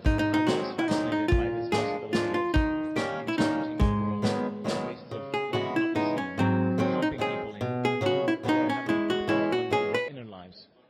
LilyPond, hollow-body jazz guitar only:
\new Staff \with { instrumentName = "Hollow-body jazz guitar" } { \time 3/4 \key gis \minor \tempo 4 = 143 << { \tuplet 3/2 { dis'8 dis'8 dis'8 } fis'8. e'16 dis'8 dis'8 | eis'4 gis'4 eis'8 eis'8 | dis'4 g'8. e'16 dis'4 | gis2~ gis8 r8 |
\key cis \minor r8 gis'8 fis'8 e'8 dis'8 cis'8 | bis4. dis'8 gis'8. r16 | r8 gis'8 fis'8 e'8 dis'8 cis'8 | e'8 fis'8 e'8 fis'8 gis'8 b'8 | } \\ { r2. | r2. | r2. | r2. |
r2. | fis4. r4. | r2. | gis4. r4. | } >> }